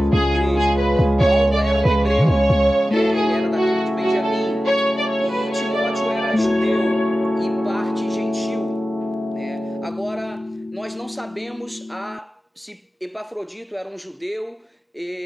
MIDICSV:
0, 0, Header, 1, 5, 480
1, 0, Start_track
1, 0, Key_signature, 3, "minor"
1, 0, Tempo, 431655
1, 1340, Time_signature, 4, 2, 24, 8
1, 13551, End_track
2, 0, Start_track
2, 0, Title_t, "Violin section"
2, 0, Program_c, 0, 48
2, 139, Note_on_c, 0, 68, 93
2, 362, Note_off_c, 0, 68, 0
2, 622, Note_on_c, 0, 68, 87
2, 843, Note_off_c, 0, 68, 0
2, 860, Note_on_c, 0, 71, 81
2, 1082, Note_off_c, 0, 71, 0
2, 1340, Note_on_c, 0, 73, 116
2, 1678, Note_off_c, 0, 73, 0
2, 1700, Note_on_c, 0, 74, 79
2, 1811, Note_off_c, 0, 74, 0
2, 1820, Note_on_c, 0, 73, 98
2, 2043, Note_off_c, 0, 73, 0
2, 2060, Note_on_c, 0, 71, 90
2, 2282, Note_off_c, 0, 71, 0
2, 2299, Note_on_c, 0, 73, 88
2, 2522, Note_off_c, 0, 73, 0
2, 2540, Note_on_c, 0, 73, 98
2, 3217, Note_off_c, 0, 73, 0
2, 3260, Note_on_c, 0, 69, 98
2, 3483, Note_off_c, 0, 69, 0
2, 3501, Note_on_c, 0, 68, 83
2, 3723, Note_off_c, 0, 68, 0
2, 3981, Note_on_c, 0, 66, 84
2, 4203, Note_off_c, 0, 66, 0
2, 4460, Note_on_c, 0, 66, 83
2, 4682, Note_off_c, 0, 66, 0
2, 4701, Note_on_c, 0, 69, 71
2, 4923, Note_off_c, 0, 69, 0
2, 5181, Note_on_c, 0, 73, 120
2, 5519, Note_off_c, 0, 73, 0
2, 5542, Note_on_c, 0, 74, 73
2, 5652, Note_off_c, 0, 74, 0
2, 5661, Note_on_c, 0, 73, 79
2, 5883, Note_off_c, 0, 73, 0
2, 5899, Note_on_c, 0, 71, 78
2, 6122, Note_off_c, 0, 71, 0
2, 6141, Note_on_c, 0, 73, 84
2, 6363, Note_off_c, 0, 73, 0
2, 6380, Note_on_c, 0, 74, 76
2, 6602, Note_off_c, 0, 74, 0
2, 6620, Note_on_c, 0, 73, 80
2, 6842, Note_off_c, 0, 73, 0
2, 6860, Note_on_c, 0, 74, 74
2, 7082, Note_off_c, 0, 74, 0
2, 7100, Note_on_c, 0, 73, 92
2, 8495, Note_off_c, 0, 73, 0
2, 13551, End_track
3, 0, Start_track
3, 0, Title_t, "Tine electric piano"
3, 0, Program_c, 1, 4
3, 0, Control_c, 1, 64, 127
3, 0, Note_on_c, 1, 56, 68
3, 0, Note_on_c, 1, 61, 65
3, 0, Note_on_c, 1, 65, 62
3, 0, Note_on_c, 1, 68, 79
3, 3205, Note_off_c, 1, 56, 0
3, 3214, Note_off_c, 1, 61, 0
3, 3224, Note_off_c, 1, 65, 0
3, 3233, Note_off_c, 1, 68, 0
3, 3233, Note_on_c, 1, 57, 67
3, 3262, Note_on_c, 1, 64, 60
3, 3273, Control_c, 1, 64, 0
3, 3290, Note_on_c, 1, 66, 73
3, 3467, Control_c, 1, 64, 127
3, 7030, Note_off_c, 1, 57, 0
3, 7044, Note_on_c, 1, 57, 83
3, 7056, Note_off_c, 1, 64, 0
3, 7070, Note_off_c, 1, 66, 0
3, 7100, Note_on_c, 1, 64, 75
3, 7115, Control_c, 1, 64, 0
3, 7157, Note_on_c, 1, 66, 90
3, 7337, Control_c, 1, 64, 127
3, 10896, Note_off_c, 1, 57, 0
3, 10952, Note_off_c, 1, 64, 0
3, 11009, Note_off_c, 1, 66, 0
3, 13551, End_track
4, 0, Start_track
4, 0, Title_t, "Harmonium"
4, 0, Program_c, 2, 20
4, 0, Note_on_c, 2, 49, 82
4, 0, Note_on_c, 2, 53, 77
4, 0, Note_on_c, 2, 56, 74
4, 0, Note_on_c, 2, 65, 92
4, 3214, Note_off_c, 2, 49, 0
4, 3221, Note_off_c, 2, 53, 0
4, 3221, Note_off_c, 2, 56, 0
4, 3221, Note_off_c, 2, 65, 0
4, 3258, Note_on_c, 2, 64, 86
4, 3259, Note_on_c, 2, 49, 79
4, 3259, Note_on_c, 2, 54, 72
4, 3259, Note_on_c, 2, 57, 70
4, 7060, Note_off_c, 2, 64, 0
4, 7061, Note_off_c, 2, 49, 0
4, 7061, Note_off_c, 2, 54, 0
4, 7061, Note_off_c, 2, 57, 0
4, 7100, Note_on_c, 2, 57, 70
4, 7101, Note_on_c, 2, 49, 76
4, 7101, Note_on_c, 2, 54, 70
4, 7101, Note_on_c, 2, 64, 81
4, 10953, Note_off_c, 2, 54, 0
4, 10953, Note_off_c, 2, 57, 0
4, 10953, Note_off_c, 2, 64, 0
4, 10954, Note_off_c, 2, 49, 0
4, 13551, End_track
5, 0, Start_track
5, 0, Title_t, "808-style bass"
5, 0, Program_c, 3, 38
5, 141, Note_on_c, 3, 37, 102
5, 1062, Note_off_c, 3, 37, 0
5, 1100, Note_on_c, 3, 37, 107
5, 1330, Note_off_c, 3, 37, 0
5, 1340, Note_on_c, 3, 37, 117
5, 2031, Note_off_c, 3, 37, 0
5, 2060, Note_on_c, 3, 37, 109
5, 2420, Note_on_c, 3, 53, 99
5, 2437, Note_off_c, 3, 37, 0
5, 2534, Note_off_c, 3, 53, 0
5, 2540, Note_on_c, 3, 37, 105
5, 2770, Note_off_c, 3, 37, 0
5, 2780, Note_on_c, 3, 37, 111
5, 3010, Note_off_c, 3, 37, 0
5, 13551, End_track
0, 0, End_of_file